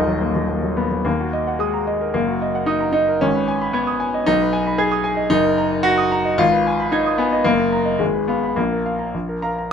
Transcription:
Already playing: D#1 D#2 D#4 A#4 D#5
0.08 F#3
0.21 A#3
0.36 F#3
0.49 A#3
0.63 F#3
0.77 A#3 B3
0.91 F#3
1.05 D#2 A#3
1.20 F#4
1.33 D#5
1.47 F#5
1.59 G#3 D#6
1.74 A#5
1.87 D#5
2.01 A#4
2.14 F#1 A#3
2.28 F#4
2.42 D#5
2.55 F#5
2.66 D#4 D#6
2.81 A#5
2.93 D#4 D#5
3.08 A#4
3.21 G#1 C#4
3.35 B4
3.48 G#5
3.62 B5
3.73 B3 G#6
3.87 D#6
4.00 G#5
4.14 D#5
4.26 B1 D#4
4.42 B4
4.53 G#5
4.67 B5
4.78 G#4 G#6
4.92 D#6
5.04 G#5
5.17 D#5
5.30 F#1 D#4
5.44 A#4
5.58 A#5
5.72 D#5
5.83 F#4 A#6
5.98 D#6
6.12 A#5
6.25 D#5
6.38 G#1 F4
6.52 B4
6.67 G#5
6.80 B5
6.92 D#4 G#6
7.06 D#6
7.18 B3 G#5
7.33 D#5
7.44 F#1 A#3
7.59 A#4
7.73 A#5
7.85 D#5
7.99 G#1 G#3
8.14 B4
8.28 B3 F5
8.43 B5
8.56 A#1 A#3
8.72 A#4
8.86 F5
8.99 A#5
9.14 A#1
9.29 A#4
9.42 A#4 F5 A#5
9.58 A#5

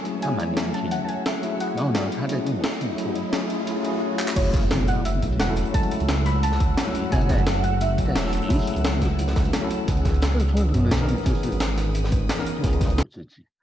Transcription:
Already playing: F#3 G#3 A3 C#4 E4 F#4 E5 G#5, riser
0.04 F#3 A3 C#4 E4 G#4, closed hi-hat
0.19 F#3 A3 C#4 G#5, closed hi-hat
0.24 E4 G#4
0.40 closed hi-hat
0.57 snare, closed hi-hat
0.74 A5, closed hi-hat
0.91 F#5, closed hi-hat
1.04 A5
1.08 G#5, closed hi-hat
1.26 E5, snare, closed hi-hat
1.42 F#3 A3 C#4 E4 G#4, closed hi-hat
1.57 F#3 A3 C#4 D#5 F#5, closed hi-hat
1.62 E4 G#4
1.78 closed hi-hat
1.95 snare, closed hi-hat
2.12 closed hi-hat
2.26 F#3 A3 C#4, closed hi-hat
2.31 E4 G#4
2.47 closed hi-hat
2.64 snare, closed hi-hat
2.81 closed hi-hat
2.95 F#3 A3 C#4, closed hi-hat
3.00 E4 G#4
3.16 closed hi-hat
3.30 F#3 A3 C#4, snare, closed hi-hat
3.35 E4 G#4
3.50 closed hi-hat
3.64 F#3 A3 C#4, closed hi-hat
3.69 E4 G#4
3.81 F#3 A3 C#4, closed hi-hat
3.86 E4 G#4
4.19 clap
4.28 clap
4.33 F#1 F#3 A3 C#4 C#5 F#5 E6, kick, closed hi-hat, crash, impact
4.38 E4 G#4
4.45 closed hi-hat
4.54 kick, snare, closed hi-hat
4.62 closed hi-hat
4.71 snare, closed hi-hat
4.88 F#5, closed hi-hat
5.05 E5, closed hi-hat
5.22 B1, kick, closed hi-hat
5.40 E1 F#5, snare, closed hi-hat
5.47 F#3 A3 C#4 E4 A4
5.56 closed hi-hat
5.65 closed hi-hat
5.71 F#3 A3 C#4 A5, kick, closed hi-hat
5.76 G#3 E4
5.83 closed hi-hat
5.91 closed hi-hat
6.00 C#2, closed hi-hat
6.09 snare, closed hi-hat
6.25 B5, snare, closed hi-hat
6.43 A5, closed hi-hat
6.52 snare
6.60 C#2, kick, closed hi-hat
6.77 snare, closed hi-hat
6.85 F#3 A3 C#4 E4 A4, snare
6.95 closed hi-hat
7.09 F#1 F#3 A3 C#4 G#5, kick, closed hi-hat
7.14 E4 G#4
7.21 closed hi-hat
7.29 kick, snare, closed hi-hat
7.38 closed hi-hat
7.46 snare, closed hi-hat
7.64 F#5, closed hi-hat
7.81 E5, closed hi-hat
7.98 B1, kick, closed hi-hat
8.16 E1 C#5, snare, closed hi-hat
8.23 F#3 A3 C#4 E4 A4
8.33 closed hi-hat
8.42 closed hi-hat
8.47 F#3 A3 C#4, kick, closed hi-hat
8.52 E4 G#4
8.59 closed hi-hat
8.67 closed hi-hat
8.76 C#2, closed hi-hat
8.84 snare, closed hi-hat
9.01 kick, snare, closed hi-hat
9.19 closed hi-hat
9.28 snare, closed hi-hat
9.36 C#2, kick, snare, closed hi-hat
9.45 closed hi-hat
9.53 snare, closed hi-hat
9.61 F#3 A3 C#4 E4 A4
9.70 closed hi-hat
9.85 C#2 E3 B3 C#4 B4 D#6, kick, closed hi-hat
9.90 D#4 G#4
9.97 closed hi-hat
10.05 kick, snare, closed hi-hat
10.14 closed hi-hat
10.22 snare, closed hi-hat
10.40 closed hi-hat
10.57 closed hi-hat
10.74 F#2, kick, closed hi-hat
10.91 B1, snare, closed hi-hat
10.99 E3 B3 C#4 D#4 A#4
11.09 closed hi-hat
11.18 closed hi-hat
11.23 E3 B3 C#4, kick, closed hi-hat
11.28 D#4 G#4
11.35 closed hi-hat
11.43 closed hi-hat
11.52 G#1, closed hi-hat
11.60 snare, closed hi-hat
11.78 snare, closed hi-hat
11.95 closed hi-hat
12.04 snare
12.12 G#1, kick, closed hi-hat
12.29 snare, closed hi-hat
12.37 E3 B3 C#4 D#4 A#4, snare
12.46 closed hi-hat
12.61 C#2 E3 B3 C#4, kick, closed hi-hat
12.66 D#4 G#4
12.73 closed hi-hat
12.81 kick, snare, closed hi-hat
12.90 closed hi-hat
12.98 snare, closed hi-hat

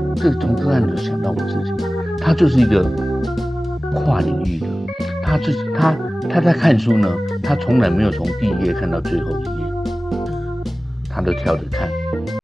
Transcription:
Already playing: D2 D3 F#3 C4 E4 F#4
0.14 E2, snare, hi-hat pedal, ride
0.20 F#4
0.42 D3 F#3 C4 E4, ride
0.55 F#2, ride
0.61 A4
0.83 G4
0.97 A2, snare, hi-hat pedal, ride
1.24 ride
1.36 G2 G3 B3 F4 G4 A4, ride
1.78 F2, snare, hi-hat pedal, ride
1.82 A#4
2.06 G#4
2.18 E2, ride
2.57 D2, snare, hi-hat pedal, ride
2.62 G4
2.83 G3 C4 E4, kick, ride
2.97 C2 G3 C4 E4, ride
3.01 G4
3.23 snare
3.27 F4
3.37 B1, snare, hi-hat pedal, ride
3.64 ride
3.78 D2
3.83 F#4
3.92 mid tom
4.05 mid tom
4.17 E2 D3 F#3 C4 E4, snare, hi-hat pedal
4.45 E2, kick, crash
4.59 G2 G3 B3 F4 A4
4.85 G2 C#5
4.99 F2 C#5, snare, hi-hat pedal, ride
5.26 B4, kick, crash
5.39 A2
5.67 A#4
5.80 C3 G3 B3 F4 A4 B4, snare, hi-hat pedal, ride
5.95 B2
5.99 F#4
6.08 G2 G4
6.22 B2 G3 B3 F4 A4, ride
6.61 A2, snare, hi-hat pedal, ride
6.89 B4, ride
7.03 G2, ride
7.28 A#4, ride
7.43 F2 B4, snare, hi-hat pedal
7.69 F2 G3 B3 F4 A4 A#4, ride
7.82 D2 G4, ride
8.10 A#4, snare
8.22 C2, snare, hi-hat pedal, ride
8.28 B4
8.50 G3 B3 F4 G4 A4
8.63 B1, ride
8.68 G4
8.93 F4
9.03 A1 G4, snare, hi-hat pedal, ride
9.31 ride
9.45 G1 F4, ride
9.84 F1, snare, hi-hat pedal, ride
10.11 G3 B3 F4 A4, snare, ride
10.24 A1, ride
10.65 B1, snare, hi-hat pedal, ride
11.04 C2, ride
11.31 D5
11.45 D2 D5, snare, hi-hat pedal, ride
11.59 C2
11.70 A#1 C5, kick, crash
11.86 E2
12.13 E3 A#3 D4 A#4
12.26 A2 C5, snare, hi-hat pedal, ride

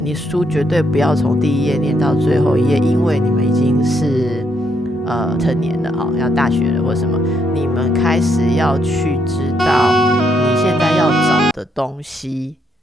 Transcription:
0.00 G#2 D#3 B3 F#4
4.80 F#2 E3 A#3 F#4
9.60 G#2 D#3 B3 F#4
10.20 D#4
10.80 D#4
11.09 F#4
11.39 G#4

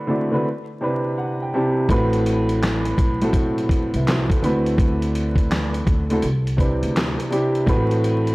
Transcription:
Already playing: D3 A3 C4 E4 F#4 B4
0.07 D3 A3 C4 E4 F#4 D5
0.31 D3 A3 C4 E4 F#4 B4
0.81 C3 C4 D4 E4 B4
1.18 F#5
1.42 G5
1.54 C3 C4 D4 E4 G4 A5
1.89 A1 A2 A3 C4 F#4 B4, kick, closed hi-hat
2.13 closed hi-hat
2.26 closed hi-hat
2.49 closed hi-hat
2.63 snare, clap, closed hi-hat
2.85 closed hi-hat
2.98 B1, kick, closed hi-hat
3.21 A2 A3 C4 F#4 A4, closed hi-hat
3.33 kick, closed hi-hat
3.58 closed hi-hat
3.69 kick, closed hi-hat
3.94 C2 B4 E5, closed hi-hat
4.07 F#4 C5, snare, clap, closed hi-hat
4.30 E4 A4, kick, closed hi-hat
4.42 D2 D3 A3 C4 E4 F#4 B4, closed hi-hat
4.66 closed hi-hat
4.78 kick, closed hi-hat
5.02 closed hi-hat
5.15 closed hi-hat
5.36 kick, closed hi-hat
5.51 snare, clap, closed hi-hat
5.74 closed hi-hat
5.87 D2, kick, closed hi-hat
6.10 D3 A3 C4 E4 F#4 A4, closed hi-hat
6.22 C2, closed hi-hat
6.47 closed hi-hat
6.57 C3 C4 D4 E4 B4, kick, closed hi-hat
6.83 D2, closed hi-hat
6.96 snare, clap, closed hi-hat
7.20 closed hi-hat
7.30 C3 C4 D4 E4 G4, closed hi-hat
7.55 closed hi-hat
7.66 A1 A2 A3 C4 F#4 B4, kick, closed hi-hat
7.91 closed hi-hat
8.04 closed hi-hat
8.27 closed hi-hat

